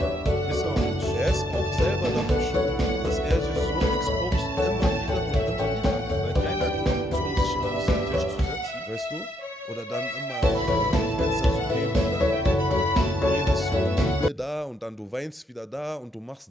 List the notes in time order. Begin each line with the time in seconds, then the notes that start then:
Already playing: G2 G3 B3 D4 D5 E5
0.00 E1 G4 B4 C#5, closed hi-hat, floor tom
0.26 F#1 F#3 A3 D4 F#4 A4 D5 F#5, kick, closed hi-hat
0.51 F#4 A4 D5, closed hi-hat, floor tom
0.64 F#1 E4
0.76 F#1 D4 F#4 A4 D5 F#5, kick, snare, closed hi-hat
1.01 F#1 F#4 A4 E5 A5, closed hi-hat, floor tom
1.15 B3
1.27 F#1 F#4 A4 D5, kick, closed hi-hat
1.53 F#1 D4 F#4 A4 D5 A5, closed hi-hat, floor tom
1.78 F#1 F#4 A4 B4, kick, snare
2.04 A1 F#4 A4 D5, snare
2.17 snare
2.29 B1 B2 D3 B3 F#4 A4 B4 D5 F#5, kick, closed hi-hat
2.54 A4 B4 C#5, closed hi-hat, floor tom
2.68 B1 E4
2.79 B1 A4 B4 D5 F#5, kick, snare, closed hi-hat
2.93 D4
3.05 B1 A4 B4 E5, closed hi-hat, floor tom
3.18 F#4
3.30 B1 A4 B4 D5, kick, closed hi-hat
3.43 E4
3.56 B1 A4 B4 D5 B5, closed hi-hat, floor tom
3.69 D4
3.80 B1 A4 B4 D5, kick, snare, closed hi-hat
4.06 A1 A2 E3 C#4 A4 C#5 D#5, closed hi-hat, floor tom
4.13 E5
4.32 C#4 A5, kick, closed hi-hat
4.57 A4 C#5 F#5, closed hi-hat, floor tom
4.70 A1 E4
4.82 A1 C#4 A4 C#5 G5 A5, kick, snare, closed hi-hat
5.08 A1 A4 C#5 F#5 G5, closed hi-hat, floor tom
5.22 B3
5.33 A1 A4 C#5 E5, kick, closed hi-hat
5.58 A1 C#4 A4 C#5 F#5 G5, closed hi-hat
5.83 A1 A4 C#5 G5, kick, snare, closed hi-hat
6.09 F#1 A4 C#5 E5, closed hi-hat, floor tom
6.35 G1 G2 G3 B3 D4 G4 B4 D5 G5, kick, closed hi-hat
6.60 G4 B4 D5, closed hi-hat, floor tom
6.74 G1 E4
6.86 G1 G4 B4 D5 G5, kick, snare, closed hi-hat
7.00 D4
7.11 G1 G4 B4 E5 B5, closed hi-hat, floor tom
7.25 F#4
7.37 G1 G4 B4 D5, kick, closed hi-hat
7.50 E4
7.62 G1 G4 B4 D5 E5, closed hi-hat
7.76 D4
7.87 G1 G4 B4 D5, kick, snare, closed hi-hat
8.13 G1 G4 B4 C#5, closed hi-hat, floor tom
8.39 F#5, kick, crash
8.65 E5
8.91 E5
9.42 C#5
9.93 E5
10.31 G5
10.42 A1 A2 C#3 E3 A3 B3 E4 F#4 A4 B4 C#5 A5, kick, crash, tambourine
10.55 B5
10.68 A1 E4 A4 B4 C#5 B5, floor tom, ride, tambourine
10.93 A1 E4 A4 B4 E5 A5, kick, snare, ride, tambourine
11.18 A1 C#4 E4 A4 B4 E5 A5, floor tom, ride, tambourine
11.44 A1 C#4 E4 A4 B4 C#5, kick, ride
11.58 F#5
11.69 A2 E4 A4 B4 E5, ride, tambourine
11.83 B3
11.94 F#2 E4 A4 B4 C#5 E5, kick, snare, ride, tambourine
12.20 E1 E4 A4 B4 C#5, snare, floor tom, ride, tambourine
12.34 G5
12.45 F#1 F#3 C#4 E4 F#4 A4 C#5 A5, kick, ride, tambourine
12.58 B5
12.70 F#1 E4 F#4 A4 C#5 B5, floor tom, ride, tambourine
12.96 F#1 E4 F#4 A4 E5 A5, kick, snare, ride, tambourine
13.21 F#1 C#4 E4 F#4 A4 C#5 A5, floor tom, ride, tambourine
13.46 F#1 C#4 E4 F#4 A4 C#5, kick, ride, tambourine
13.61 F#5
13.72 F#2 E4 F#4 A4 C#5 E5, floor tom, ride, tambourine
13.85 B3
13.97 C#2 E4 F#4 A4 E5 F#5, kick, snare, ride, tambourine
14.22 F#1 C#4 E4 F#4 A4 B4, snare, floor tom, ride, tambourine